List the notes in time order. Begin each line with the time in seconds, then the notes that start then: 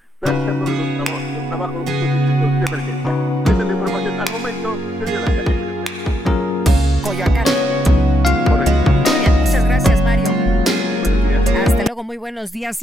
0.25 C#3 B3 C#4 D#4 F#4 B4
0.66 B3 F#4 G#4
1.06 finger snap
1.86 B3 F#4 G#4
2.67 finger snap
3.05 C#3 C#4 D#4 F#4 B4
3.45 F#2 F#3 A#3 C#4 F4 G#4 A#4, kick
3.87 A#3 F4 G#4
4.27 finger snap
5.06 A#3 F4 G#4
5.27 kick
5.46 kick
5.86 finger snap
6.06 kick
6.25 F#3 C#4 F4 G#4 A#4, kick
6.66 C#2 C#3 F#3 B3, kick, closed hi-hat, crash
7.06 B3, closed hi-hat
7.26 B1, kick
7.45 G#3 B3 C#4 F#4 C#5, snare, closed hi-hat
7.85 C#2 F#3 B3 D#4, kick, closed hi-hat
8.25 G#3 F4 F5, closed hi-hat
8.46 kick
8.66 C#2 G#3 B3 F#4 D#5, closed hi-hat
8.86 C#3, kick
9.05 D#4 F#4 D#5, snare, closed hi-hat
9.26 C#2, kick
9.46 G1, open hi-hat
9.84 F#1 F#3 C#4 F4 G#4 A#4 C#5, kick, closed hi-hat
10.25 G#3 A#3 F4, closed hi-hat
10.46 F1
10.66 A#3 F4 G#4, snare, closed hi-hat
11.05 F#1, closed hi-hat
11.46 A#3 C#5, closed hi-hat
11.66 kick
11.71 F5